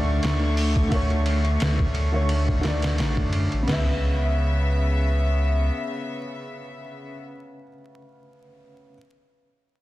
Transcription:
Already playing: sub bass D2, upright piano D3 A3 C#5 D5, string section D3 A3 C#6
0.23 sub bass D2, snare, ride
0.57 open hi-hat
0.76 kick
0.88 sub bass D2, upright piano D3 A3, kick, ride
0.95 upright piano C#5
1.10 ride
1.26 ride
1.45 ride
1.60 sub bass D2, snare, ride
1.79 kick
1.95 ride
2.12 upright piano D3 A3 C#5
2.29 ride
2.48 kick
2.61 upright piano D3 A3, ride
2.65 sub bass D2, upright piano D5, snare
2.82 snare, ride
2.98 sub bass A1, snare, ride
3.17 sub bass F#2, kick
3.33 ride
3.52 sub bass A1, ride
3.63 upright piano C#3
3.68 sub bass C#2, string section C#3 B3 E5, upright piano B3, snare, floor tom, crash
3.73 upright piano E5

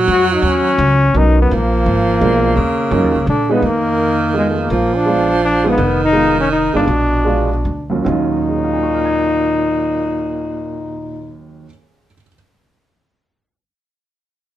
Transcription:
Already playing: tenor saxophone F#3
0.08 upright bass F2, trombone F#4
0.35 trombone D#4
0.42 upright bass D#2, trombone C#4
0.78 upright bass C#2
1.14 upright bass B1, grand piano F#3 B3 C#4 D#4 A#4, trombone D#4
1.42 trombone B3
1.51 upright bass A#1, tenor saxophone F3, trombone A#3
1.86 upright bass G#1
2.21 upright bass B1, grand piano B2 G#3 D4 F4 A#4
2.55 upright bass D#2, tenor saxophone C#3
2.91 upright bass F#2, grand piano F#3 C#4 D#4 F4 A#4
3.03 upright bass D#2
3.16 upright bass C#2
3.27 upright bass A#2, tenor saxophone D3, trombone D4
3.49 grand piano G#3 B3 D#4 F4 B4, trombone B3
3.62 upright bass F2, tenor saxophone D#3, trombone A#3
4.34 grand piano G#3 B3 D#4 F4
4.38 trombone G#3
4.50 trombone A3
4.60 trombone A#3
4.70 upright bass A#1, tenor saxophone F3
4.96 trombone D4
5.06 grand piano G#3 B3 D4 F4
5.44 trombone D4
5.64 grand piano G#3 B3 D#4 F4
5.68 trombone B3
5.77 upright bass F1, tenor saxophone D#3
6.04 trombone D#4
6.13 grand piano G#3 B3 D#4 F4
6.40 trombone C#4
6.52 trombone D#4
6.73 upright bass G#1, grand piano G#3 B3 D4 F4, trombone D4
6.87 upright bass A#1, tenor saxophone B2
7.25 grand piano G#3 B3 D4 F4
7.65 upright bass D2
7.90 grand piano D#2 F#3 A#3 C#4 F4
8.04 grand piano D#2 D#3 F#3 C#4 F4, upright bass D#2, tenor saxophone A#2
8.09 trombone D#4
8.49 grand piano G#4
8.56 grand piano C#5
8.64 grand piano F5
8.73 grand piano G#5
8.83 grand piano C#6
8.94 grand piano F6
9.05 grand piano G#6

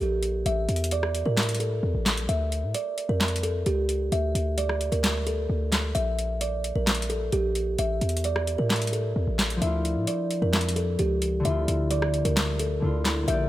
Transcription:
0.00 808-style bass A#1, kalimba G4, closed hi-hat
0.23 closed hi-hat
0.46 808-style bass A1, kalimba E5, closed hi-hat
0.69 808-style bass E2, closed hi-hat
0.76 closed hi-hat
0.84 closed hi-hat
0.91 kalimba D5, closed hi-hat
1.03 cross-stick
1.15 closed hi-hat
1.26 808-style bass A2, kalimba A#4
1.37 snare, clap, closed hi-hat
1.43 closed hi-hat
1.49 closed hi-hat
1.54 closed hi-hat
1.60 kalimba A4, closed hi-hat
1.83 808-style bass E2
1.95 808-style bass A1
2.06 snare, clap, closed hi-hat
2.17 808-style bass A#1, closed hi-hat
2.29 808-style bass D2, kalimba E5, closed hi-hat
2.52 closed hi-hat
2.63 808-style bass A2
2.74 kalimba D5, closed hi-hat
2.98 closed hi-hat
3.09 808-style bass F2, kalimba A#4
3.21 snare, clap, closed hi-hat
3.28 closed hi-hat
3.36 closed hi-hat
3.43 kalimba A4, closed hi-hat
3.66 808-style bass C#2, kalimba G4, closed hi-hat
3.89 closed hi-hat
4.12 808-style bass D2, kalimba E5, closed hi-hat
4.35 808-style bass D2, closed hi-hat
4.58 kalimba D5, closed hi-hat
4.69 cross-stick
4.81 closed hi-hat
4.92 808-style bass D2, kalimba A#4, closed hi-hat
5.04 snare, clap, closed hi-hat
5.27 kalimba A4, closed hi-hat
5.49 808-style bass D2
5.72 snare, clap, closed hi-hat
5.95 808-style bass A#1, kalimba E5, closed hi-hat
6.19 closed hi-hat
6.41 kalimba D5, closed hi-hat
6.64 closed hi-hat
6.75 808-style bass A#1, kalimba A#4
6.87 snare, clap, closed hi-hat
6.95 closed hi-hat
7.02 closed hi-hat
7.10 kalimba A4, closed hi-hat
7.32 808-style bass A#1, kalimba G4, closed hi-hat
7.55 closed hi-hat
7.79 808-style bass A1, kalimba E5, closed hi-hat
8.01 808-style bass E2, closed hi-hat
8.09 closed hi-hat
8.17 closed hi-hat
8.24 kalimba D5, closed hi-hat
8.36 cross-stick
8.47 closed hi-hat
8.58 808-style bass A2, kalimba A#4
8.70 snare, clap, closed hi-hat
8.76 closed hi-hat
8.82 closed hi-hat
8.87 closed hi-hat
8.93 kalimba A4, closed hi-hat
9.16 808-style bass E2
9.27 808-style bass A1
9.39 snare, clap, closed hi-hat
9.50 808-style bass A#1, closed hi-hat
9.57 harp F3 D4
9.62 808-style bass D2, harp E4, kalimba E5, closed hi-hat
9.67 harp F4
9.85 closed hi-hat
9.96 808-style bass A2
10.07 kalimba D5, closed hi-hat
10.31 closed hi-hat
10.42 808-style bass F2, kalimba A#4
10.53 snare, clap, closed hi-hat
10.61 closed hi-hat
10.69 closed hi-hat
10.76 kalimba A4, closed hi-hat
10.99 808-style bass C#2, kalimba G4, closed hi-hat
11.22 closed hi-hat
11.40 harp D3 D4
11.45 808-style bass D2, harp E4, kalimba E5, closed hi-hat
11.50 harp F4
11.68 808-style bass D2, closed hi-hat
11.91 kalimba D5, closed hi-hat
12.02 cross-stick
12.14 closed hi-hat
12.25 808-style bass D2, kalimba A#4, closed hi-hat
12.37 snare, clap, closed hi-hat
12.59 kalimba A4, closed hi-hat
12.80 808-style bass D2, harp D3 D4 E4
12.85 harp F4
13.05 snare, clap, closed hi-hat
13.23 harp A#3 F4
13.28 808-style bass A#1, harp G4, kalimba E5, closed hi-hat
13.33 harp D5

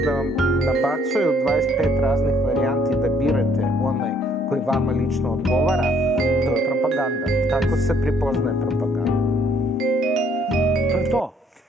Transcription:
Already playing: upright bass F1, tine electric piano A3 C4 D#4 F#4
0.03 vibraphone A4
0.35 upright bass F1, tine electric piano C4 C#4 F4
0.39 vibraphone F4, tine electric piano G#4
0.61 vibraphone C5
0.75 vibraphone A#4
1.11 vibraphone C5
1.47 upright bass G1, vibraphone C5
1.69 vibraphone C#5
1.80 upright bass F#1, tine electric piano A#3 C#4 F4
1.85 tine electric piano G#4
2.53 upright bass A1, tine electric piano B3 C#4 E4 G#4
2.92 upright bass A1
3.25 upright bass G#1, tine electric piano G3 A#3 C4 D#4
3.63 tine electric piano G#5
4.00 tine electric piano G5
4.22 tine electric piano D#5
4.70 upright bass F1, tine electric piano G#3 A#3 D#4 G4
5.42 upright bass F1, tine electric piano F#3 C4 D#4 F#4
5.47 tine electric piano A3, vibraphone D#5
5.69 vibraphone F5
5.83 vibraphone D#5
6.15 upright bass F1, tine electric piano C4 C#4 F4 G#4
6.20 vibraphone C5
6.42 vibraphone C#5
6.56 vibraphone C5
6.92 vibraphone G#4
7.26 upright bass G1, vibraphone C5
7.50 vibraphone G#4
7.60 upright bass F#1, tine electric piano A3 C#4 F4 G#4
7.67 tine electric piano A#3
8.32 upright bass A1, tine electric piano B3 C4 E4
8.36 tine electric piano C#4 G#4
8.70 upright bass A1
9.05 upright bass G#1, tine electric piano A#3 C4 D#4 G4
9.80 vibraphone C5
10.03 vibraphone D#5
10.16 vibraphone F5
10.48 upright bass F1, tine electric piano G#3 A#3 D#4 G4
10.53 vibraphone D#5
10.76 vibraphone C#5
10.90 vibraphone C5

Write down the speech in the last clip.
da vam nabacuju 25 raznih varijanti da birate onaj koji vama lično odgovara, to je propaganda. Yes. Tako se pripoznaje propaganda. To je to.